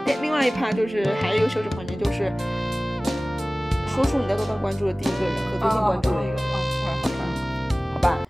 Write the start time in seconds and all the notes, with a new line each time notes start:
Already playing: G4
0.06 F3 A3 C4 F4 A4 C5, snare
0.41 snare
0.55 high tom
0.72 high tom
1.04 C4 F4 A4 D5, mid tom
1.21 mid tom
1.38 mid tom
1.72 floor tom
1.88 floor tom
2.05 A#1 A#2 D3 A#3 D4 F4 A#4 D5, kick, closed hi-hat
2.39 C5, closed hi-hat
2.72 closed hi-hat
2.99 A4
3.04 D2 A#3 C4 F4 A#4 C5, snare, closed hi-hat
3.11 D4
3.38 A4, closed hi-hat
3.71 F#1, kick, closed hi-hat
4.02 G1 G2 D3 G3 B3 D4 F4 G4 A#4, kick, closed hi-hat
4.08 G4
4.12 B4
4.38 snare, closed hi-hat
4.71 closed hi-hat
5.03 B1 D4 F4 G4 B4 C#5, snare, closed hi-hat
5.13 D5
5.37 closed hi-hat
5.70 B1, closed hi-hat
6.02 C2 C3 D#3 G3 C4 D#4 G4 A#4, kick, closed hi-hat
6.12 C5
6.38 C5, closed hi-hat
6.71 closed hi-hat
7.02 C2 C3 D3 A#3 C4 D4 E4 A#4 C5, snare, closed hi-hat
7.36 closed hi-hat
7.70 E1 G4, kick, closed hi-hat
8.03 F1 F3 A3 C4 F4 A4 C5, kick, closed hi-hat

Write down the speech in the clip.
第另外一趴就是还有一个羞耻环节，就是说出你在豆瓣关注的第一个人和最近关注的一个人。啊，这还好，这还好，好吧。